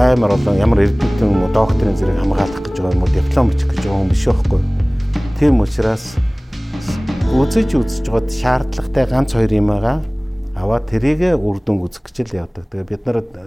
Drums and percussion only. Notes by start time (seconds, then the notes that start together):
0.16 ride
0.30 ride
0.65 kick
0.86 ride
1.01 snare, hi-hat pedal, ride
1.55 ride
1.69 kick, ride
2.24 ride
2.38 snare, hi-hat pedal, ride
2.91 kick, ride
3.06 kick, ride
3.62 ride
3.76 snare, hi-hat pedal, ride
4.10 kick
4.30 kick, ride
4.44 kick, ride
4.80 kick
5.00 ride
5.14 snare, hi-hat pedal, ride
5.48 kick
5.67 ride
5.82 ride
6.05 snare
6.17 kick
6.38 ride
6.53 hi-hat pedal, ride
6.73 snare
6.88 snare
7.07 snare, ride
7.21 kick, crash